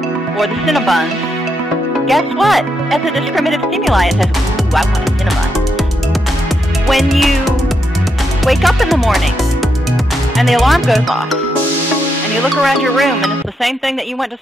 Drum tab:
HH |----------------|----------------|xxxxxxxxxxxxxxxx|xxxxxxxxxxxxxxxx|
CP |----------------|----------------|----x-------x---|----x-------x---|
SD |----------------|----------------|----o-------o---|----o-------o---|
BD |----------------|----------------|o--o--o---o-----|o--o--o-------o-|

HH |xxxxxxxxxxxxxxox|xxxxxxxxxxxx----|----------------|
CP |----x-------x---|----x-----------|----------------|
SD |----o-------o---|----o-----------|----------------|
BD |o--o--o---o-----|o--o------------|----------------|